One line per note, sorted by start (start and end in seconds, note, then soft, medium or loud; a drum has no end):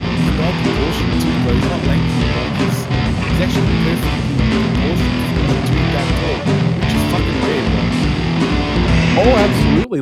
0.03 0.14 A#2 medium
0.03 0.15 F3 medium
0.15 0.26 E2 medium
0.15 0.27 B2 medium
0.15 open hi-hat soft
0.28 0.39 G2 medium
0.28 0.39 D3 loud
0.28 kick loud
0.41 0.63 E2 medium
0.41 0.64 B2 medium
0.41 0.64 E3 medium
0.64 0.75 A2 medium
0.64 0.76 E3 medium
0.64 snare loud
0.64 open hi-hat soft
0.76 0.99 D3 medium
0.76 0.99 A3 medium
0.76 1.00 D4 medium
0.76 kick loud
1.00 1.11 A#2 medium
1.00 1.11 F3 medium
1.00 kick loud
1.11 1.33 E2 medium
1.11 1.34 B2 medium
1.11 1.36 E3 loud
1.11 kick loud
1.11 open hi-hat medium
1.25 snare soft
1.34 1.47 E2 medium
1.34 1.47 B2 medium
1.49 1.60 G2 medium
1.49 1.60 D3 medium
1.49 kick loud
1.61 1.71 E2 medium
1.61 1.71 B2 medium
1.61 snare loud
1.61 open hi-hat medium
1.72 1.82 E2 medium
1.72 1.83 B2 medium
1.83 2.20 E2 medium
1.83 2.20 B2 medium
1.83 2.20 E3 medium
1.83 kick loud
2.09 open hi-hat medium
2.20 2.44 D3 medium
2.20 2.44 A3 medium
2.20 2.45 D4 medium
2.20 kick loud
2.45 muted distorted electric guitar stroke medium
2.54 2.65 G2 medium
2.54 2.66 D3 medium
2.58 snare loud
2.58 open hi-hat medium
2.66 2.87 E2 medium
2.66 2.87 B2 medium
2.91 3.04 D3 medium
2.91 3.05 A3 medium
2.91 kick loud
3.05 muted distorted electric guitar stroke medium
3.05 kick medium
3.05 open hi-hat medium
3.16 muted distorted electric guitar stroke medium
3.16 snare soft
3.29 3.41 E2 medium
3.29 3.42 B2 loud
3.29 kick loud
3.42 3.54 E2 medium
3.42 3.54 B2 medium
3.54 3.67 E2 medium
3.54 3.66 B2 medium
3.54 snare loud
3.54 open hi-hat medium
3.67 3.90 A2 medium
3.67 3.91 E3 medium
3.67 3.91 A3 medium
3.67 kick loud
3.91 4.03 E2 medium
3.91 4.03 B2 medium
4.03 4.15 D3 medium
4.03 4.16 A3 loud
4.03 kick loud
4.03 open hi-hat medium
4.17 4.35 E2 medium
4.17 4.35 B2 medium
4.39 4.63 A2 medium
4.39 4.63 E3 medium
4.39 4.63 A3 loud
4.39 kick loud
4.51 snare loud
4.51 open hi-hat medium
4.65 4.76 E2 medium
4.65 4.75 B2 medium
4.75 4.87 B2 medium
4.75 4.88 F#3 medium
4.75 kick loud
4.89 4.99 E2 medium
4.89 5.00 B2 medium
4.99 5.23 E2 medium
4.99 5.24 B2 medium
4.99 5.24 E3 loud
4.99 kick medium
4.99 open hi-hat soft
5.24 5.36 E2 medium
5.24 5.37 B2 medium
5.36 5.48 G2 medium
5.36 5.49 D3 loud
5.36 kick loud
5.36 snare soft
5.47 snare loud
5.47 open hi-hat soft
5.53 5.62 E2 medium
5.53 5.62 B2 medium
5.63 5.73 E2 medium
5.63 5.74 B2 medium
5.73 6.09 E2 medium
5.73 6.09 B2 medium
5.73 6.09 E3 loud
5.73 kick loud
5.99 open hi-hat medium
6.09 6.33 D3 medium
6.09 6.33 A3 medium
6.09 6.34 D4 loud
6.09 kick loud
6.34 muted distorted electric guitar stroke medium
6.45 6.57 G2 medium
6.45 6.57 D3 medium
6.45 snare loud
6.45 open hi-hat medium
6.59 6.77 E2 medium
6.59 6.78 B2 medium
6.81 6.93 D3 medium
6.81 6.93 A3 medium
6.81 kick loud
6.94 7.16 D3 medium
6.94 7.17 A3 loud
6.94 7.18 D4 loud
6.94 kick loud
6.94 open hi-hat medium
7.08 snare soft
7.16 7.65 A2 medium
7.16 7.65 E3 loud
7.16 7.66 A3 medium
7.16 kick loud
7.32 snare soft
7.42 snare loud
7.42 open hi-hat medium
7.66 7.78 E2 medium
7.66 7.77 B2 loud
7.66 kick loud
7.78 7.89 A#2 loud
7.78 7.90 F3 medium
7.90 8.01 E2 loud
7.90 8.02 B2 loud
7.90 open hi-hat medium
8.01 8.12 G2 medium
8.01 8.13 D3 medium
8.01 kick loud
8.12 8.37 E2 medium
8.12 8.36 B2 medium
8.12 8.36 E3 loud
8.37 8.49 A2 loud
8.37 8.49 E3 medium
8.37 open hi-hat medium
8.41 snare loud
8.50 8.73 D3 medium
8.50 8.75 A3 loud
8.50 8.75 D4 loud
8.50 kick loud
8.73 8.86 A#2 medium
8.73 8.86 F3 medium
8.73 kick loud
8.85 9.10 E2 medium
8.85 9.10 B2 loud
8.85 9.11 E3 loud
8.85 kick loud
8.85 crash loud
8.85 crash medium
9.11 9.23 E2 medium
9.11 9.22 B2 medium
9.24 9.47 B2 loud
9.24 9.47 F#3 loud
9.24 9.47 B3 loud
9.24 kick loud
9.37 snare loud
9.37 crash medium
9.47 9.59 E2 medium
9.47 9.57 B2 medium
9.58 9.70 D3 loud
9.58 9.70 A3 loud
9.58 kick medium
9.71 muted distorted electric guitar stroke medium
9.71 snare soft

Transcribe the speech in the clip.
he's well proportioned too, bro. He's not lanky. Like he's he's actually perfectly proportioned for a dude that tall, which is fucking rare, bro. Oh, absolutely.